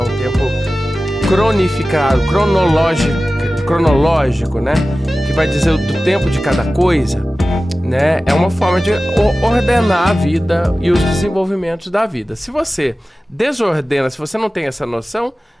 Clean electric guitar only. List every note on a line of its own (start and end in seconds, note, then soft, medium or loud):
1.21 1.40 G2 medium
1.21 1.40 F3 medium
1.21 1.40 A#3 medium
1.21 1.39 D4 medium
2.97 3.17 G2 medium
2.97 3.16 F3 medium
2.97 3.16 A#3 medium
2.97 3.15 D4 medium
3.85 4.04 C3 medium
3.85 4.04 E3 medium
3.85 4.05 A#3 medium
3.85 4.05 D4 medium
4.73 4.93 C3 medium
4.73 4.92 E3 medium
4.73 4.92 A#3 medium
4.73 4.92 D4 medium
6.51 6.70 C3 medium
6.51 6.70 E3 medium
6.51 6.70 A#3 medium
6.51 6.69 D4 medium
7.39 7.57 F3 medium
7.39 7.57 A3 medium
7.39 7.58 D#4 medium
7.39 7.58 G4 loud
8.27 8.46 F3 medium
8.27 8.46 A3 medium
8.27 8.46 D#4 medium
8.27 8.45 G4 medium
10.05 10.24 F3 medium
10.05 10.24 A3 medium
10.05 10.23 D#4 medium
10.05 10.23 G4 medium
10.93 11.17 F3 medium
10.93 11.17 A3 medium
10.93 11.17 D#4 medium
10.93 11.18 G4 medium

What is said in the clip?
Um tempo cronificado, cronológico, cronológico, né? Que vai dizer do tempo de cada coisa, né? É uma forma de ordenar a vida e os desenvolvimentos da vida. Se você desordena, se você não tem essa noção,